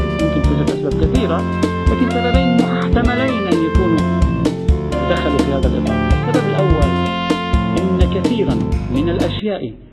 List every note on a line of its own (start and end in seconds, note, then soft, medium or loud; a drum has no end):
0.00 0.18 D2 medium
0.00 0.41 D3 medium
0.00 1.14 F3 medium
0.00 1.12 A#3 medium
0.00 0.19 D4 medium
0.00 0.20 G4 medium
0.00 1.16 G4 medium
0.00 0.66 D5 loud
0.09 snare soft
0.19 0.42 D2 medium
0.19 1.12 D4 medium
0.19 0.43 D5 medium
0.19 ride loud
0.42 0.65 D2 medium
0.42 0.66 D3 medium
0.42 0.67 A#4 medium
0.42 kick medium
0.42 ride medium
0.67 0.90 D3 medium
0.67 1.15 G4 medium
0.67 snare loud
0.67 ride medium
0.90 1.13 C2 loud
0.90 1.15 E3 medium
0.90 ride medium
1.03 kick medium
1.13 3.03 F2 medium
1.13 1.82 F2 medium
1.13 1.87 F3 medium
1.13 1.39 A3 medium
1.13 2.12 C4 medium
1.13 2.58 G4 medium
1.13 2.10 C5 medium
1.13 1.39 E5 medium
1.13 kick medium
1.13 ride loud
1.39 3.29 A3 medium
1.39 1.62 C5 medium
1.39 snare soft
1.39 ride medium
1.51 snare soft
1.62 2.09 A4 medium
1.62 snare loud
1.62 ride loud
1.86 2.29 F2 medium
1.86 3.74 F3 medium
1.86 kick medium
1.86 snare soft
1.86 ride medium
1.99 snare soft
2.09 2.82 C4 medium
2.09 2.33 E5 medium
2.09 2.80 F5 loud
2.09 ride loud
2.33 3.05 C3 medium
2.33 2.94 F3 medium
2.33 2.57 C5 medium
2.33 kick medium
2.33 ride medium
2.58 3.02 G4 medium
2.58 3.04 A4 medium
2.58 snare loud
2.58 ride medium
2.82 3.99 C4 medium
2.82 ride medium
2.93 3.03 C2 medium
2.93 kick medium
3.03 4.70 F2 medium
3.03 3.26 A2 medium
3.03 4.45 G4 medium
3.03 3.27 E5 medium
3.03 3.31 E5 loud
3.03 kick medium
3.03 ride medium
3.17 snare soft
3.27 4.92 A3 medium
3.27 3.51 C5 medium
3.27 3.52 D5 medium
3.27 snare soft
3.27 ride medium
3.51 3.98 A4 medium
3.51 4.43 C5 medium
3.51 snare loud
3.51 ride medium
3.75 3.96 A2 medium
3.75 5.41 F3 medium
3.75 kick loud
3.75 ride medium
3.97 4.20 F2 medium
3.97 4.67 E4 medium
3.97 4.20 E5 medium
3.97 ride loud
4.20 4.43 A1 medium
4.20 4.68 C3 medium
4.20 4.45 C5 medium
4.20 kick medium
4.20 ride medium
4.45 4.67 G4 medium
4.45 4.93 A4 medium
4.45 snare loud
4.45 ride medium
4.57 snare soft
4.68 4.90 D2 medium
4.68 6.55 D3 medium
4.68 6.11 F4 medium
4.68 kick loud
4.68 ride medium
4.92 5.59 D2 medium
4.92 5.63 C4 medium
4.92 5.59 F4 loud
4.92 5.16 D5 medium
4.92 ride medium
5.16 5.39 C5 medium
5.16 ride medium
5.29 snare soft
5.39 7.52 F3 medium
5.39 5.85 A4 medium
5.39 snare loud
5.39 ride loud
5.63 6.07 D2 medium
5.63 5.76 C4 medium
5.63 kick medium
5.63 ride medium
5.76 6.34 D4 soft
5.86 6.55 A2 medium
5.86 6.25 G4 loud
5.86 6.10 E5 medium
5.86 ride medium
6.10 6.72 D3 medium
6.10 8.49 F4 medium
6.10 6.34 C5 medium
6.10 kick medium
6.10 ride medium
6.23 6.36 A4 loud
6.34 6.56 D4 medium
6.34 6.60 G4 medium
6.34 6.82 A4 medium
6.34 snare loud
6.34 ride loud
6.57 6.79 D3 medium
6.57 6.79 D4 medium
6.57 8.25 F4 loud
6.57 ride medium
6.70 6.81 A1 medium
6.70 kick loud
6.82 7.04 F2 medium
6.82 8.47 F2 medium
6.82 7.76 C4 medium
6.82 7.06 E5 medium
6.82 kick loud
6.82 ride medium
6.95 snare soft
7.05 8.73 A3 medium
7.05 7.29 C5 medium
7.05 ride medium
7.29 7.77 A4 medium
7.29 snare loud
7.29 ride medium
7.53 7.75 A2 medium
7.53 9.39 F3 medium
7.53 kick medium
7.53 ride medium
7.76 7.99 F2 loud
7.76 8.73 C4 medium
7.76 7.99 E5 medium
7.76 ride medium
7.99 8.22 F2 medium
7.99 8.72 C3 medium
7.99 8.24 C5 medium
7.99 kick medium
7.99 ride medium
8.24 8.72 A4 medium
8.24 snare loud
8.24 ride medium
8.48 8.70 D2 loud
8.48 8.72 F2 medium
8.48 snare medium
8.60 floor tom medium
8.72 9.39 G1 medium
8.72 9.39 G2 medium
8.72 9.20 F4 medium
8.72 kick medium
8.72 crash medium
8.95 9.39 A#3 soft
8.95 9.39 C5 medium
8.95 closed hi-hat medium
9.20 9.39 F4 soft
9.20 snare loud
9.20 closed hi-hat medium